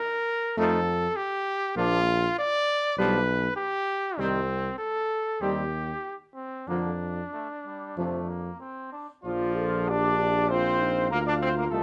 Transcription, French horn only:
0.58 0.79 A3 medium
1.76 1.98 A#3 medium
2.98 3.19 G3 medium
4.19 4.40 G3 medium
5.42 5.64 G3 medium
6.68 6.91 F3 medium
7.98 8.20 F3 medium
9.26 9.59 F4 medium
9.58 9.91 A4 medium
9.89 10.51 G4 medium
10.52 10.82 F4 medium
10.81 11.12 D#4 medium
11.12 11.83 F4 medium

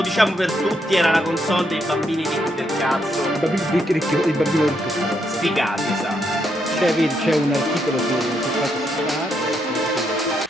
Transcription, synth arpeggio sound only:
0.16 0.22 G3 medium
0.27 0.33 G3 medium
0.49 0.55 G3 medium
0.60 0.69 D4 medium
0.82 0.88 A3 medium
0.93 1.02 G3 medium
1.15 1.18 G2 loud
1.26 1.32 G3 medium
1.48 1.54 G3 medium
1.59 1.63 G3 medium
1.70 1.79 A3 medium
1.92 1.98 G4 loud
2.03 2.12 G3 medium
2.25 2.29 G3 medium
2.36 2.42 G3 medium
2.58 2.67 A3 medium
2.69 2.75 D4 medium
2.91 2.97 G3 medium
3.02 3.11 G4 loud
3.24 3.33 D4 medium
3.35 3.41 G3 loud
3.46 3.50 A3 medium
3.69 3.74 G3 medium
3.80 3.85 G3 medium
4.02 4.08 G3 medium
4.13 4.22 D4 medium
4.35 4.41 A3 medium
4.46 4.55 G3 medium
4.68 4.71 G2 loud
4.79 4.85 G3 medium
5.01 5.07 G3 medium
5.12 5.15 G3 medium
5.23 5.32 A3 medium
5.45 5.51 G4 loud
5.56 5.65 G3 medium
5.78 5.82 D3 medium
5.89 5.95 G3 loud
6.00 6.06 D4 medium
6.11 6.20 G3 loud
6.22 6.26 G2 medium
6.44 6.50 A3 medium
6.55 6.64 A4 loud
6.77 6.86 D#4 medium
6.88 6.94 A3 loud
6.99 7.03 C4 medium
7.21 7.27 A3 medium
7.32 7.38 A3 medium
7.54 7.60 A3 medium
7.66 7.74 D#4 medium
7.88 7.94 A3 medium
7.99 8.08 A3 medium
8.21 8.24 A2 loud
8.32 8.38 A3 medium
8.54 8.60 A3 medium
8.65 8.68 A3 medium
8.76 8.85 C4 medium
8.98 9.04 A4 loud
9.09 9.18 A3 medium
9.31 9.35 A3 medium
9.42 9.48 A3 medium
9.64 9.73 C4 medium
9.75 9.81 D#4 medium
9.97 10.03 A3 medium
10.08 10.17 A4 loud
10.30 10.39 D#4 medium
10.41 10.46 A3 loud

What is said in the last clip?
diciamo per tutti, era la console dei bambini ricchi del cazzo. Il bambino ricco, il bambino ricco stronzo. Sfigati, sì. esatto, sono d'accordo. C'è, vedi, c'è un articolo su, su Fantasy Star e così dice.